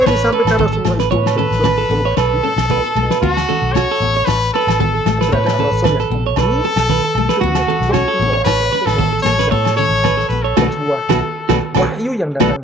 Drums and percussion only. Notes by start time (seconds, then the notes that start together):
0.06 kick, snare, low agogo
0.34 muted conga
0.47 snare, low agogo
0.59 kick, high conga
0.85 snare, low agogo
0.99 snare
1.12 kick, muted conga
1.26 snare, low agogo
1.39 high conga
1.52 snare
1.64 kick, snare, high conga, low agogo
1.94 muted conga
2.17 kick, snare, muted conga, low agogo
2.44 muted conga
2.58 snare, low agogo
2.70 kick, high conga
2.97 low agogo
3.11 snare
3.23 kick
3.37 snare, low agogo
3.50 high conga
3.75 kick, snare, high conga, low agogo
4.05 muted conga, low conga
4.28 kick, snare, muted conga, low agogo
4.56 muted conga
4.68 snare, low agogo
4.81 kick, high conga
5.06 snare, low agogo
5.21 snare
5.33 kick, muted conga
5.46 snare, low agogo
5.59 high conga
5.84 kick, snare, high conga, low agogo
5.99 snare
6.12 muted conga
6.36 kick, snare, low agogo
6.64 muted conga
6.77 snare, low agogo
6.89 kick, high conga
7.15 low agogo
7.29 snare
7.41 kick, muted conga
7.55 snare, low agogo
7.67 high conga
7.82 snare
7.94 kick, snare, high conga, low agogo
8.19 muted conga, low conga
8.46 kick, snare, muted conga, low agogo
8.73 muted conga
8.87 snare, low agogo
8.99 kick, high conga
9.25 snare, low agogo
9.39 snare
9.52 kick, muted conga
9.65 snare, low agogo
9.79 high conga
10.04 kick, snare, high conga, low agogo
10.20 snare
10.32 muted conga
10.57 kick, snare, high conga, low agogo
11.09 kick, snare, high conga, low agogo
11.49 kick, snare, high conga, low agogo
11.75 kick, snare, high conga, low agogo
12.40 kick, snare, high conga, low agogo